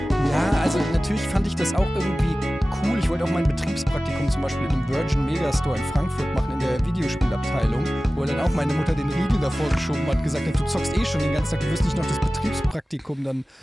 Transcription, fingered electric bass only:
0.11 G#1
0.53 A1
0.95 C#2
1.37 E2
1.78 C#2
2.20 C2
2.62 C#2
3.04 E2
3.45 D#2
3.87 F1
4.29 F#1
4.71 A1
5.13 C#2
5.54 F1
5.96 F#1
6.38 C#2
6.80 A1
7.21 C2
7.63 C#2
8.05 D#2
8.47 E2
8.89 C2
9.30 C#2
9.72 E2
10.13 D#2
10.55 F1
10.97 F#1
11.39 G#1
11.81 C#2
12.23 F1
12.65 F#1

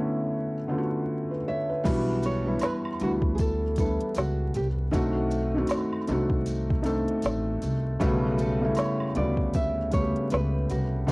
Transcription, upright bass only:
1.85 B1
3.01 D2
4.16 C#2
4.55 C2
4.93 B1
6.09 C2
7.24 A1
7.63 C2
8.01 B1
9.16 D2
10.32 C#2
10.71 C2
11.08 B1

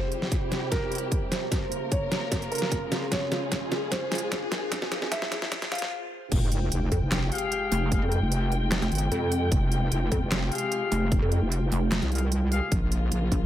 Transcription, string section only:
Already playing: C3 G3 E4 G4
1.52 C#3 A#3 F4 A#4
3.12 G#3 G#4
4.72 C3 G#3
6.32 C3 G#3 F4 G5
12.72 C#3 F3 A#3 F4

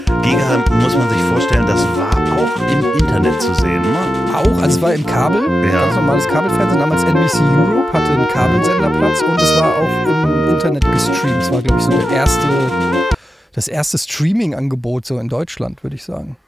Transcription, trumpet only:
0.09 A#4
0.32 C5
0.50 A#4
0.71 A4
0.95 A#4
1.37 C5
1.58 A#4
1.96 A4
2.15 A4
2.40 A#4
2.59 C5
2.83 C#5
3.00 A#4
3.23 C5
3.42 A#4
3.63 A4
5.04 A4
5.28 A#4
5.40 C#5
5.48 C5
5.72 C#5
5.92 A#4
6.13 C5
6.30 A#4
6.49 A4
6.74 A#4
6.92 A#4
7.15 C5
7.34 A#4
7.73 A4
7.94 A4
8.17 A#4
8.35 C5
8.58 C#5
8.80 A#4
8.86 A4
8.92 A#4
9.01 C5
9.20 A#4
9.38 D#5
9.62 C#5
9.81 C5
10.05 A#4
10.25 D#5
10.83 A4
11.05 A#4
11.25 C5
11.66 A#4
11.88 C5
12.05 A#4
12.26 A4
12.50 A#4
12.70 A#4
12.93 C5

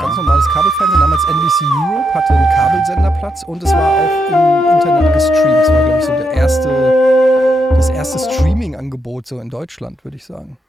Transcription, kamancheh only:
3.66 G4
3.74 F4
3.80 G4
4.34 F4
4.99 D#4
5.07 D4
5.14 D#4
6.03 D4
6.34 C4
8.03 D4
8.12 C4
8.23 A#3
8.30 C4

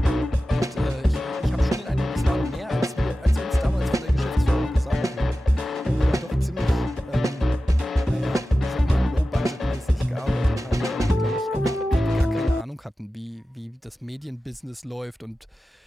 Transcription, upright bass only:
0.06 B1
0.33 muted upright bass stroke
0.51 B2
0.77 B1
1.05 D2
1.43 B1
1.72 muted upright bass stroke
1.89 C2
2.16 A#1
2.27 B1
2.55 muted upright bass stroke
2.71 B2
2.98 B1
3.26 D2
3.64 B1
3.92 muted upright bass stroke
4.09 C2
4.37 A#1
4.48 B1
4.76 muted upright bass stroke
4.92 B2
5.20 B1
5.47 D2
5.86 B1
6.14 muted upright bass stroke
6.32 C2
6.59 A#1
6.69 B1
6.98 muted upright bass stroke
7.14 B2
7.41 B1
7.68 D2
8.07 B1
8.36 muted upright bass stroke
8.51 C2
8.79 A#1
8.90 B1
9.17 muted upright bass stroke
9.35 B2
9.62 B1
9.89 D2
10.00 B2
10.28 B2
10.44 A2
10.72 B2
10.99 G#1
11.10 A1
11.54 C#2
11.93 A1
12.20 A2
12.48 muted upright bass stroke

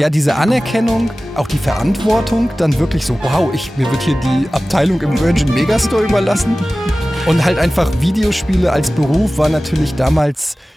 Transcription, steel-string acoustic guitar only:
0.58 D3 G#3 C4 F4
0.88 D3 G#3 C4 F4
1.19 D3 G#3 C4 F4
1.49 D3 G#3 C4 F4
1.80 C3 G3 A#3 D#4
2.10 C3 G3 A#3 D#4
2.40 C3 G3 A#3 D#4
2.71 C3 G3 A#3 D#4
3.02 D3 G#3 C4 F4
3.34 D3 G#3 C4 F4
3.64 D3 G#3 C4 F4
3.95 D3 G#3 C4 F4
4.25 G2 F3 C4 D4
4.55 G2 F3 C4 D4
4.87 G2 F3 C4 D4
5.16 G2 F3 C4 D4
5.48 C3 F3 A#3 D#4
5.80 C3 F3 A#3 D#4
6.10 C3 F3 A#3 D#4
6.39 C3 F3 A#3 D#4
6.71 F2 D#3 G#3 C4
7.01 F2 D#3 G#3 C4
7.30 A#2 G#3 D4 F#4
7.61 A#2 G#3 D4 F#4
7.92 D#3 A#3 D4 G4
8.24 D#3 A#3 D4 G4
8.54 D#3 A#3 D4 G4
8.85 D#3 A#3 D4 G4
9.15 C3 E3 A#3 C#4
9.44 C3 E3 A#3 C#4
9.76 C3 E3 A#3 C#4
10.07 C3 E3 A#3 C#4

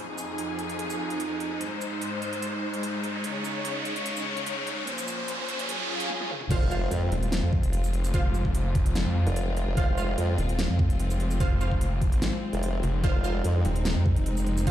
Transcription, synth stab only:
6.51 F4 C5 F5
6.71 F4 C5 F5
8.14 F4 C5 F5
9.77 F4 C5 F5
9.97 F4 C5 F5
11.40 F4 C5 F5
11.61 F4 C5 F5
13.04 F4 C5 F5
13.24 F4 C5 F5
14.67 F4 C5 F5

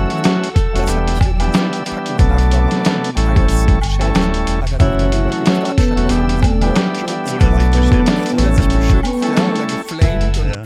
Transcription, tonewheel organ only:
Already playing: E3 F#3 A3 C#4 F#4
0.73 E3 F#3 A3 C#4 F#4
0.87 E3 G3 B3 D4 G4
1.39 E3 G3 B3 D4 G4
1.86 E3 G3 B3 D4 G4
2.18 F#3 A3 B3 D4 A4
3.15 G3 A3 C#4 E4 A4
3.35 G3 A3 C#4 E4 A4
3.99 G3 A3 C#4 E4 A4
4.79 E3 F#3 A3 C#4 F#4
5.95 E3 F#3 A3 C#4 F#4
6.08 E3 G3 B3 D4 G4
6.61 E3 G3 B3 D4 G4
7.07 E3 G3 B3 D4 G4
7.39 F#3 A3 B3 D4 A4
8.37 G3 A3 C#4 E4 A4
8.56 G3 A3 C#4 E4 A4
9.21 G3 A3 C#4 E4 A4

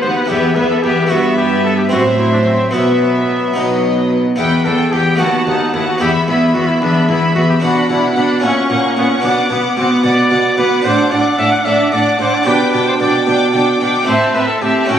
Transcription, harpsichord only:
Already playing: B3 F#4
0.03 D#2
0.26 B3 E4
0.30 E2
0.56 E2
0.84 E2
1.07 B3 E4
1.11 G2
1.89 A2 C4 E4
2.71 B2 B3 E4
3.54 B2 B3 D#4
4.36 E2 B3 E4
4.66 E2
4.93 E2
5.15 A3 B3 F#4
5.20 D#2
5.47 D#2
5.74 D#2
5.98 E2 B3 E4
6.28 E2
6.55 E2
6.82 E2
7.09 E2
7.36 E2
7.60 B2 B3 D4
7.90 B2
8.16 B2
8.40 A#2 C#4 E4
8.70 A#2
8.97 A#2
9.20 B2 B3 D4
9.49 B2
9.77 B2
10.04 B2
10.31 B2
10.57 B2
10.82 A2 D4
11.11 A2
11.39 A2
11.65 A2
11.92 A2
12.19 A2
12.43 B2 D4 G4
12.73 B2
13.00 B2
13.27 B2
13.54 B2
13.81 B2
14.03 A3 C4 E4
14.08 A2
14.35 A2
14.62 A2
14.85 A3 C#4 E4
14.89 A2

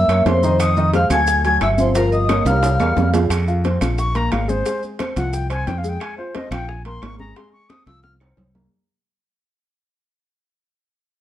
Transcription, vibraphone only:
Already playing: E5
0.27 C5
0.60 D#5
0.95 F5
1.12 G#5
1.45 G#5
1.62 E5
1.79 C5
1.96 A#4
2.12 D#5
2.46 F5

